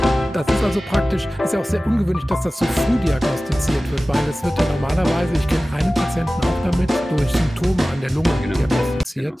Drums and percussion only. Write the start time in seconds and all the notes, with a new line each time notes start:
0.04 kick, snare
0.48 kick, snare, crash
0.94 kick
2.61 snare
2.69 snare
2.76 kick, snare, closed hi-hat
3.06 kick, closed hi-hat
3.21 snare, closed hi-hat
3.52 kick, closed hi-hat
3.68 kick, snare, closed hi-hat
3.84 snare
3.97 kick, closed hi-hat
4.14 snare, closed hi-hat
4.44 closed hi-hat
4.59 kick, snare, closed hi-hat
4.89 kick, closed hi-hat
5.05 snare, closed hi-hat
5.35 kick, closed hi-hat
5.51 kick, snare, closed hi-hat
5.80 kick, closed hi-hat
5.96 snare, closed hi-hat
6.27 closed hi-hat
6.42 kick, snare, closed hi-hat
6.72 kick, closed hi-hat
6.88 snare, closed hi-hat
7.18 kick, closed hi-hat
7.34 kick, snare, closed hi-hat
7.63 kick, closed hi-hat
7.78 snare, closed hi-hat
8.09 closed hi-hat
8.25 kick, snare, closed hi-hat
8.54 kick, closed hi-hat
8.70 snare, closed hi-hat